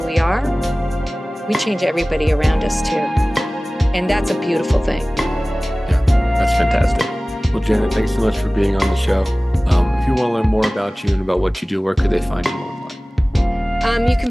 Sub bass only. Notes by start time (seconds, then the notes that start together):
0.17 G1
0.63 F1
2.00 D#1
2.45 D#1
4.09 F1
4.71 D#1
5.18 D1
5.91 B1
6.08 A#1
7.27 G#1
7.45 G#1
7.90 G1
8.36 G#1
8.81 C2
9.26 B1
9.72 A#1
11.36 G#1
11.98 F1
13.19 E1
13.35 D#1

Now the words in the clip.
we are, we change everybody around us too. And that's a beautiful thing. Yeah, that's fantastic. Well, Janet, thanks so much for being on the show. Um, if you want to learn more about you and about what you do, where could they find you online? Um, you can